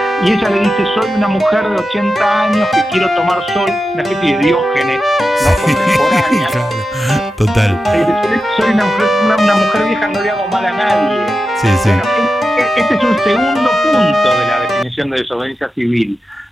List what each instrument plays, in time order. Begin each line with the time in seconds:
Already playing: cuban tres B3, trumpet G4
0.26 cuban tres G4
0.45 cuban tres D4, trumpet F4
0.64 cuban tres B3, trumpet G4
1.02 cuban tres C4
1.40 cuban tres D#4
1.61 trumpet B4
1.78 cuban tres C5
1.98 trumpet C5
2.16 cuban tres G4, trumpet D5
2.53 cuban tres C4, trumpet D#5
2.73 cuban tres C4, trumpet G5
2.92 cuban tres F4, trumpet F5
3.30 cuban tres C5
3.48 cuban tres G4
3.67 cuban tres F4
4.05 cuban tres G3
4.43 cuban tres B3
4.63 trumpet G4
4.81 cuban tres G4
5.01 trumpet D5
5.19 cuban tres D4, trumpet B4
5.57 cuban tres G3, trumpet C5
5.76 cuban tres G3
5.95 cuban tres C4
6.33 cuban tres G4
6.52 cuban tres D4
6.71 cuban tres C4
7.09 cuban tres G3
7.47 cuban tres A#3
7.68 trumpet G4
7.85 cuban tres G#3
8.05 trumpet G#4
8.23 cuban tres C4
8.43 trumpet A#4
8.61 cuban tres G3, trumpet C5
8.80 cuban tres G3, trumpet B4
9.00 cuban tres B3, trumpet D5
9.38 cuban tres D4, trumpet D#5
9.57 cuban tres G4
9.76 cuban tres D4
10.14 cuban tres G4
10.52 cuban tres A#3
10.72 trumpet G4
10.90 cuban tres G#3
11.10 trumpet G#4
11.28 cuban tres C4
11.47 trumpet A#4
11.66 cuban tres G3, trumpet C5
11.85 cuban tres G3, trumpet B4
12.03 cuban tres B3, trumpet D5
12.42 cuban tres D4, trumpet D#5
12.60 cuban tres G4
12.80 cuban tres D4
12.99 trumpet C5
13.18 cuban tres G4, trumpet D5
13.37 trumpet F5
13.55 cuban tres A#3, trumpet D#5
13.93 cuban tres G#3
14.13 trumpet D#5
14.31 cuban tres C4
14.69 cuban tres G3, trumpet D5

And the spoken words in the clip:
y ella le dice, soy una mujer de 80 años que quiero tomar sol, una especie de diógenes. ¿No? contemporánea. claro, total. Soy una mujer, una, mujer vieja, no le hago mal a nadie. Sí, sí. Bueno, este es un segundo punto de la definición de desobediencia civil.